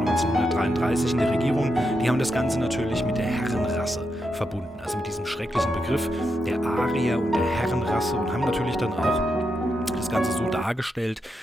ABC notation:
X:1
M:3/4
L:1/16
Q:1/4=105
K:E
V:1 name="Grand piano"
g2 f6 e2 z2 | f4 e4 d4 | d4 e4 [Gg]4 | [cc']8 [Bb]4 |
[^A^a]4 [Gg]4 [Aa]4 | [dd']8 [cc']4 |]
V:2 name="Grand piano"
E,, E, B, G B,, E, B, G B,, E, B, G | A,,, E, C A E,, E, C A B,,, A, B, F | [E,,G,B,G]12 | E,,2 [G,E]2 [B,E]2 [G,E]2 [B,E]2 [G,E]2 |
E,,2 [F,F]2 [CF]2 [F,F]2 [CF]2 [F,F]2 | D,,2 [F,F]2 [B,F]2 [F,F]2 [B,F]2 [F,F]2 |]